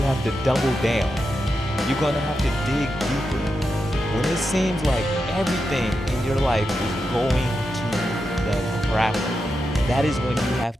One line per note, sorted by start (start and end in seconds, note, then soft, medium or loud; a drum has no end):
0.00 0.18 C2 loud
0.00 1.16 C3 medium
0.00 1.48 C3 medium
0.00 1.16 E3 medium
0.00 0.68 G3 medium
0.00 1.16 G3 loud
0.00 0.68 C4 medium
0.00 1.18 C4 medium
0.00 0.69 E4 medium
0.00 1.17 E4 loud
0.00 0.69 G4 loud
0.00 1.45 G4 loud
0.25 0.50 C2 loud
0.25 1.78 G3 medium
0.25 0.55 A4 loud
0.25 cowbell medium
0.55 0.80 C2 medium
0.55 1.78 C4 medium
0.55 1.19 G4 loud
0.55 snare loud
0.55 open hi-hat medium
0.55 cowbell medium
0.86 1.11 C2 loud
0.86 1.72 G3 medium
0.86 1.72 C4 medium
0.86 1.73 E4 medium
0.86 1.47 G4 medium
0.86 1.73 G4 medium
1.02 kick loud
1.16 1.41 C2 loud
1.16 1.48 C3 loud
1.16 1.48 E3 medium
1.16 1.48 G3 medium
1.16 1.47 C4 medium
1.16 2.08 E4 medium
1.16 2.39 E4 loud
1.16 1.46 E4 medium
1.16 kick loud
1.16 open hi-hat medium
1.16 cowbell medium
1.47 1.72 C2 loud
1.47 1.76 C3 medium
1.47 1.77 E3 medium
1.47 1.78 G3 soft
1.47 1.78 C4 soft
1.47 1.78 E4 medium
1.47 1.76 G4 medium
1.47 2.40 G4 medium
1.47 kick medium
1.47 cowbell medium
1.77 2.03 C2 medium
1.77 2.37 C3 medium
1.77 2.38 E3 medium
1.77 2.10 G3 medium
1.77 3.01 C4 medium
1.77 2.41 C4 medium
1.77 2.39 G4 medium
1.77 snare loud
1.77 open hi-hat medium
1.77 cowbell medium
1.94 2.31 G3 loud
1.94 2.31 C4 medium
1.94 2.31 E4 medium
1.94 2.31 G4 loud
2.09 2.34 C2 loud
2.09 2.40 G3 soft
2.09 2.40 C4 medium
2.09 2.40 E4 medium
2.38 2.64 G#1 medium
2.38 3.90 G#2 medium
2.38 3.91 D#3 loud
2.38 2.71 G#3 medium
2.38 2.70 G#3 medium
2.38 3.14 A#3 medium
2.38 3.14 C4 medium
2.38 2.71 C4 medium
2.38 2.70 D#4 medium
2.38 3.14 D#4 medium
2.38 3.03 F4 loud
2.38 3.14 G#4 medium
2.38 3.91 G#4 loud
2.38 kick loud
2.38 open hi-hat medium
2.38 cowbell loud
2.42 2.69 A#4 medium
2.70 2.95 G#1 loud
2.70 4.24 G#3 medium
2.70 3.63 C4 soft
2.70 3.63 D#4 soft
2.70 3.63 A#4 medium
2.70 cowbell medium
3.01 3.25 G#1 medium
3.01 4.23 C4 medium
3.01 3.62 D#4 loud
3.01 snare loud
3.01 open hi-hat medium
3.01 cowbell medium
3.31 3.56 G#1 medium
3.31 4.18 G#3 medium
3.31 4.18 A#3 medium
3.31 4.18 C4 medium
3.31 4.18 D#4 medium
3.31 3.93 A#4 medium
3.31 kick medium
3.47 kick medium
3.62 3.87 G#1 loud
3.62 3.94 G#3 medium
3.62 3.94 C4 medium
3.62 4.53 D#4 medium
3.62 3.94 D#4 medium
3.62 3.94 G4 medium
3.62 3.93 A#4 medium
3.62 kick loud
3.62 open hi-hat medium
3.62 cowbell loud
3.92 4.17 G#1 medium
3.92 4.23 D#3 medium
3.92 4.23 G#3 medium
3.92 4.25 D#4 soft
3.92 4.22 G#4 medium
3.92 4.55 G#4 loud
3.92 4.24 A#4 medium
3.92 4.86 A#4 medium
3.92 kick medium
3.92 cowbell medium
3.96 4.22 G#2 medium
3.96 4.24 C4 soft
4.23 4.48 G#1 loud
4.23 4.83 G#2 medium
4.23 4.84 D#3 medium
4.23 4.55 G#3 medium
4.23 4.85 C4 medium
4.23 4.55 C4 medium
4.23 4.55 D#4 medium
4.23 4.54 A#4 medium
4.23 snare loud
4.23 open hi-hat medium
4.23 cowbell medium
4.27 4.85 G#4 medium
4.39 4.76 A#3 medium
4.39 4.76 C4 medium
4.39 4.76 D#4 medium
4.39 4.76 G#4 medium
4.54 4.79 G#1 medium
4.54 4.85 C4 soft
4.54 4.85 D#4 medium
4.54 4.86 D#4 soft
4.54 4.86 A#4 medium
4.85 5.09 F1 loud
4.85 5.16 F2 medium
4.85 5.16 C3 medium
4.85 5.15 F3 medium
4.85 5.16 F3 medium
4.85 5.16 A3 medium
4.85 5.59 A3 medium
4.85 5.17 C4 loud
4.85 5.60 C4 medium
4.85 5.16 F4 loud
4.85 5.60 F4 medium
4.85 5.60 A4 medium
4.85 6.37 A4 loud
4.85 kick loud
4.85 crash loud
4.85 cowbell loud
5.15 5.40 F1 medium
5.15 6.70 F3 medium
5.15 6.08 F3 soft
5.15 6.08 A3 soft
5.15 6.08 C4 medium
5.15 7.34 F4 medium
5.15 5.47 G4 loud
5.15 cowbell medium
5.45 5.71 F1 medium
5.45 6.68 C4 medium
5.45 6.07 F4 loud
5.45 snare loud
5.45 open hi-hat medium
5.45 cowbell medium
5.77 6.02 F1 loud
5.77 6.64 F3 medium
5.77 6.64 A3 medium
5.77 6.63 C4 medium
5.77 6.37 A4 medium
5.77 6.64 C5 medium
5.92 kick medium
6.07 6.32 F1 loud
6.07 6.39 F2 medium
6.07 6.39 C3 medium
6.07 6.39 F3 medium
6.07 6.39 A3 medium
6.07 6.38 C4 medium
6.07 7.33 E4 loud
6.07 7.00 F4 medium
6.07 kick loud
6.07 open hi-hat medium
6.07 cowbell loud
6.38 6.63 F1 medium
6.38 6.68 F3 soft
6.38 6.69 A3 medium
6.38 6.70 C4 medium
6.38 6.68 F4 medium
6.38 7.30 A4 medium
6.38 6.67 A4 loud
6.38 kick medium
6.38 cowbell medium
6.69 6.94 F1 loud
6.69 7.00 F3 medium
6.69 7.00 A3 medium
6.69 7.31 C4 medium
6.69 7.00 C4 medium
6.69 7.31 F4 medium
6.69 snare loud
6.69 open hi-hat medium
6.69 cowbell medium
6.73 7.31 A4 medium
6.85 7.22 F3 medium
6.85 7.22 A3 medium
6.85 7.22 C4 medium
6.85 7.22 A4 loud
7.01 7.25 A1 loud
7.01 7.31 F3 soft
7.01 7.32 A3 medium
7.01 7.31 C4 medium
7.01 7.31 F4 medium
7.30 7.55 A#1 medium
7.30 8.52 A#2 medium
7.30 8.85 A#2 medium
7.30 8.53 D3 medium
7.30 8.83 F3 loud
7.30 8.05 A#3 medium
7.30 8.53 A#3 medium
7.30 8.05 D4 medium
7.30 7.93 D4 loud
7.30 8.53 D4 medium
7.30 8.05 F4 medium
7.30 8.54 F4 medium
7.30 8.05 A#4 medium
7.30 8.82 A#4 loud
7.30 kick loud
7.30 open hi-hat medium
7.30 cowbell loud
7.62 7.86 A#1 medium
7.62 9.15 F3 medium
7.62 cowbell medium
7.92 8.17 A#1 medium
7.92 9.14 A#3 medium
7.92 8.22 F4 loud
7.92 snare loud
7.92 open hi-hat medium
7.92 cowbell medium
8.23 8.47 A#1 loud
8.23 9.09 A#3 medium
8.23 9.09 D4 medium
8.23 9.09 F4 medium
8.23 8.53 F4 medium
8.23 8.83 A#4 medium
8.23 9.09 A#4 medium
8.38 kick medium
8.53 8.77 A#1 loud
8.53 8.84 A#2 medium
8.53 8.84 D3 loud
8.53 8.85 A#3 loud
8.53 9.45 D4 medium
8.53 8.84 D4 medium
8.53 8.83 F4 loud
8.53 9.43 F4 loud
8.53 kick loud
8.53 open hi-hat medium
8.53 cowbell loud
8.83 9.08 A#1 medium
8.83 9.13 D3 medium
8.83 9.14 F3 medium
8.83 9.14 A#3 soft
8.83 9.15 D4 medium
8.83 9.15 F4 medium
8.83 9.13 A#4 medium
8.83 9.76 A#4 medium
8.83 kick medium
8.83 cowbell medium
8.88 9.13 A#2 medium
9.14 9.40 A#1 loud
9.14 9.74 A#2 medium
9.14 9.45 D3 medium
9.14 9.75 F3 medium
9.14 9.46 A#3 medium
9.14 9.77 A#3 medium
9.14 9.45 D4 medium
9.14 9.44 F4 medium
9.14 snare loud
9.14 open hi-hat medium
9.14 cowbell medium
9.18 9.76 A#4 medium
9.29 9.66 A#3 medium
9.29 9.67 D4 medium
9.29 9.67 F4 medium
9.29 9.67 A#4 loud
9.45 9.70 D2 medium
9.45 9.76 A#3 soft
9.45 9.76 D4 medium
9.45 9.77 D4 medium
9.45 9.76 F4 medium
9.75 10.00 C2 loud
9.75 10.07 C3 loud
9.75 10.64 C3 medium
9.75 10.07 E3 loud
9.75 10.07 G3 loud
9.75 10.49 C4 medium
9.75 10.06 C4 loud
9.75 10.50 E4 medium
9.75 10.04 E4 loud
9.75 10.50 G4 medium
9.75 10.50 C5 loud
9.75 kick loud
9.75 open hi-hat medium
9.75 cowbell loud
9.80 10.64 G4 loud
10.06 10.31 C2 loud
10.06 10.64 G3 soft
10.06 10.64 G3 medium
10.06 10.64 E4 soft
10.06 10.41 A4 loud
10.06 cowbell medium
10.37 10.62 C2 medium
10.37 10.64 C4 medium
10.37 10.64 G4 loud
10.37 snare loud
10.37 open hi-hat medium
10.37 cowbell medium